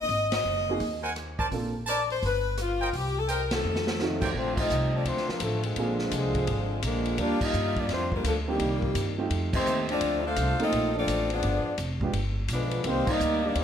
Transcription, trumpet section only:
1.02 1.12 A#4 medium
1.02 1.12 C5 medium
1.02 1.11 F#5 medium
1.02 1.12 G#5 medium
1.38 1.47 A#4 medium
1.38 1.47 C5 medium
1.38 1.47 D5 medium
1.38 1.47 A5 medium
1.87 2.02 A#4 medium
1.87 2.02 C5 medium
1.87 2.02 D5 medium
1.87 2.02 A5 medium
2.80 2.89 A#4 medium
2.80 2.89 C5 medium
2.80 2.89 D#5 medium
2.80 2.89 G5 medium
3.28 3.44 A#4 medium
3.28 3.44 C5 medium
3.28 3.44 D#5 medium
3.28 3.44 G5 medium
4.21 4.30 A#3 medium
4.21 4.30 A4 medium
4.21 4.30 C5 medium
4.21 4.30 D5 medium
4.21 4.30 G5 medium

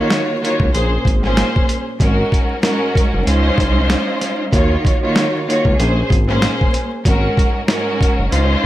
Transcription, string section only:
0.00 0.38 D#3 loud
0.00 0.39 A#3 medium
0.00 0.39 F4 medium
0.00 0.39 F#4 medium
0.00 0.40 C#5 loud
0.41 0.73 D#3 medium
0.41 0.71 A#3 medium
0.41 0.74 F4 medium
0.41 0.74 F#4 medium
0.41 0.74 C#5 loud
0.71 1.02 A#2 medium
0.71 1.02 A#3 medium
0.71 1.02 C#4 medium
0.71 1.03 G#4 medium
0.71 1.03 C5 loud
1.22 1.80 A#2 medium
1.22 1.81 A#3 medium
1.22 1.81 C#4 medium
1.22 1.81 G#4 medium
1.22 1.81 C5 loud
2.00 2.59 G#2 medium
2.00 2.59 G#3 medium
2.00 2.59 C#4 medium
2.00 2.60 F#4 medium
2.00 2.60 A#4 loud
2.61 3.25 G#2 loud
2.61 3.24 G#3 medium
2.61 3.23 C#4 medium
2.61 3.26 F#4 medium
2.61 3.27 A#4 loud
3.25 4.44 G#3 medium
3.25 4.43 C#4 loud
3.25 4.44 D#4 loud
3.25 4.44 F4 medium
3.25 4.44 C5 loud
4.52 4.98 D#3 medium
4.52 4.98 A#3 medium
4.52 4.98 F4 medium
4.52 4.99 F#4 medium
4.52 4.99 C#5 loud
5.01 5.44 D#3 loud
5.01 5.44 A#3 medium
5.01 5.44 F4 medium
5.01 5.45 F#4 medium
5.01 5.45 C#5 loud
5.46 5.78 D#3 medium
5.46 5.76 A#3 medium
5.46 5.79 F4 medium
5.46 5.79 F#4 medium
5.46 5.79 C#5 loud
5.76 6.07 A#2 loud
5.76 6.07 A#3 loud
5.76 6.08 C#4 medium
5.76 6.08 G#4 medium
5.76 6.08 C5 loud
6.28 6.85 A#2 loud
6.28 6.86 A#3 medium
6.28 6.86 C#4 medium
6.28 6.86 G#4 medium
6.28 6.87 C5 loud
7.05 7.64 G#2 medium
7.05 7.64 G#3 medium
7.05 7.64 C#4 medium
7.05 7.65 F#4 medium
7.05 7.65 A#4 loud
7.66 8.30 G#2 loud
7.66 8.29 G#3 medium
7.66 8.29 C#4 medium
7.66 8.31 F#4 medium
7.66 8.32 A#4 loud
8.30 8.66 G#3 medium
8.30 8.66 C#4 loud
8.30 8.66 D#4 medium
8.30 8.66 F4 medium
8.30 8.66 C5 loud

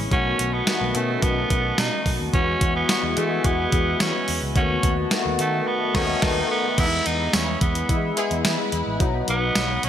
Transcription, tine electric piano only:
0.00 0.14 C#3 medium
0.00 0.14 G#3 medium
0.00 0.12 B3 medium
0.00 0.14 E4 medium
0.11 0.46 D#3 medium
0.11 0.46 A3 medium
0.11 0.46 B3 medium
0.11 0.46 F#4 medium
0.67 0.84 D#3 medium
0.67 0.84 A3 medium
0.67 0.84 B3 medium
0.67 0.85 F#4 medium
0.94 1.63 D#3 medium
0.94 1.64 A3 medium
0.94 1.64 B3 medium
0.94 1.64 C#4 medium
2.33 2.68 E3 medium
2.33 2.68 G#3 medium
2.33 2.68 B3 medium
2.33 2.68 F#4 medium
2.88 3.06 E3 medium
2.88 3.06 G#3 medium
2.88 3.06 B3 medium
2.88 3.07 F#4 medium
3.16 3.85 E3 medium
3.16 3.86 G#3 medium
3.16 3.86 B3 medium
3.16 3.86 G#4 medium
4.55 4.90 D#3 medium
4.55 4.90 A3 medium
4.55 4.90 B3 medium
4.55 4.91 F#4 medium
5.11 5.28 D#3 medium
5.11 5.29 A3 medium
5.11 5.29 B3 medium
5.11 5.29 F#4 medium
5.39 5.67 D#3 medium
5.39 5.67 A3 medium
5.39 5.67 B3 medium
5.39 5.67 D#4 medium
5.94 6.13 D#3 loud
5.94 6.14 A3 loud
5.94 6.14 B3 loud
5.94 6.14 D#4 loud
6.22 6.41 D#3 loud
6.22 6.41 A3 loud
6.22 6.42 B3 loud
6.22 6.42 D#4 loud
6.78 7.47 G#3 medium
6.78 7.47 B3 medium
6.78 6.85 D#4 medium
6.85 7.51 E4 medium
7.89 8.06 G#3 medium
7.89 8.06 B3 medium
7.89 8.07 E4 medium
8.17 8.69 G#3 medium
8.17 8.69 B3 medium
8.17 8.69 E4 medium
9.00 9.69 F#3 medium
9.00 9.69 B3 medium
9.00 9.70 D#4 loud

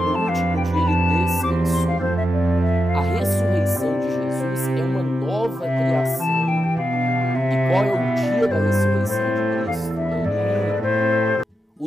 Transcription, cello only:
0.00 1.40 F2 medium
1.44 2.00 E2 medium
2.02 3.20 F2 medium
3.18 3.80 G2 medium
3.79 5.40 C3 medium
5.60 6.14 C3 medium
6.18 6.78 E3 medium
6.77 7.36 B2 medium
7.34 7.92 C3 medium
7.93 8.50 B2 medium
8.51 9.08 G2 medium
9.08 9.68 A2 medium
9.67 10.26 E2 medium
10.25 10.81 G#2 medium
10.82 11.38 A2 medium
11.39 11.43 B2 medium

